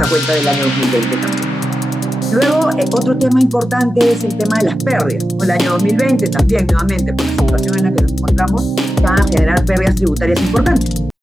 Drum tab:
CC |x-----------------------------------------------------------------------------------------------|------------------------------------------------------------------------------------------------|------------------------------------------------------------------------------------------------|------------------------------------------------------------------------------------------------|
HH |x-----x-----x-----x-----x-----x-----x-----------x-----x-----x-----x-----x--x--x--x--x-----------|x-----x-----x-----x-----x-----x-----o-----------x-----x-----x-----x-----x--x--x--x--x-----------|x-----x-----x-----x-----x-----x-----x-----------x-----x-----x-----x-----x--x--x--x--x-----------|x-----x-----x-----x-----x-----x-----o-----------x-----x-----x-----x-----x-----x-----x---x---x---|
SD |------------------------------------------------o-----------------------------------------------|------------------------------------------------o-----------------------------------------------|------------------------------------------------o-----------------------------------------------|------------------------------------------------o-----------------------------------------------|
BD |------------------------------------------------------------------------------------------------|------------------------------------------------------------------------------------------------|------------------------------------------------------------------------------------------------|------------------------------------------------------------------------------------------------|

CC |------------------------------------------------------------------------------------------------|------------------------------------------------------------------------------------------------|------------------------------------------------------------------------------------------------|
HH |x-----x-----x-----x-----x-----x-----x-----------x-----x-----x-----x-----x--x--x--x--x-----------|x-----x-----x-----x-----x-----x-----o-----------x-----x-----x-----x-----x--x--x--x--x-----------|x-----x-----x-----x-----x-----x-----x-----------x-----x-----x-----x-----x--x--x--x--x-----------|
SD |------------------------------------------------o-----------------------------------------------|------------------------------------------------o-----------------------------------------------|------------------------------------------------o-----------------------------------------------|
BD |o-----------------o-----------------------------------------o-----o-----------------------------|o-----------------o-----------------------------------------o-----------o-----------o-----------|o-----------------o-----------------------------------------o-----o-----------------------------|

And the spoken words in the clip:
a cuenta del año 2020 también. Luego, eh, otro tema importante es el tema de las pérdidas. El año 2020 también, nuevamente, por la situación en la que nos encontramos, se van a generar pérdidas tributarias importantes.